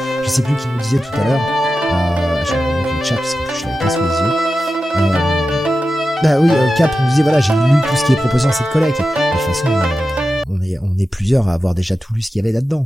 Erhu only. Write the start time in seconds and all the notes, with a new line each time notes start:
Already playing: C5
0.46 A4
0.78 C5
0.97 E5
1.16 D5
2.18 D5
2.55 C5
2.87 C5
3.01 D5
3.18 C5
3.49 D5
3.66 G5
3.81 E5
3.87 G5
3.95 E5
4.82 E5
5.15 D5
5.50 D5
5.67 E5
5.85 E5
6.17 G5
6.34 G5
6.53 A5
6.85 G5
7.45 G5
7.53 E5
7.85 D5
8.17 E5
8.52 A4
8.84 C5
9.00 E5
9.16 D5
9.33 C5
9.67 E5
9.84 C5
9.91 D5
9.99 C5
10.20 D5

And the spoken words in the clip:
Je sais plus qui nous disait tout à l'heure. Euh, je remonte le chat parce qu'en plus je l'avais pas sous les yeux. Euh, bah oui, Cap nous disait voilà, j'ai lu tout ce qui est proposé dans cette collecte. Et de toute façon, on est on est plusieurs à avoir déjà tout lu ce qu'il y avait là-dedans,